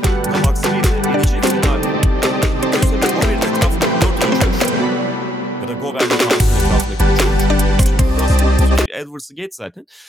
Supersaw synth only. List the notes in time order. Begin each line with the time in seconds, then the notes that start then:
0.04 G3 G4 B4 F#5 A5
0.35 G3 G4 B4 F#5 A5
0.64 G3 G4 B4 F#5 A5
1.63 C4 G4 D5 D#5 A5
1.94 C4 G4 D5 D#5 A5
2.23 C4 G4 D5 D#5 A5
2.73 C4 G4 D5 D#5 C6
3.22 A3 G4 B4 C5 A5
3.53 A3 G4 B4 C5 C6
3.82 A3 G4 B4 C5 G5
6.40 G3 G4 B4 F#5 A5
6.70 G3 G4 B4 F#5 A5
7.00 G3 G4 B4 F#5 A5
7.99 C4 G4 D5 D#5 A5
8.30 C4 G4 D5 D#5 A5
8.59 C4 G4 D5 D#5 A5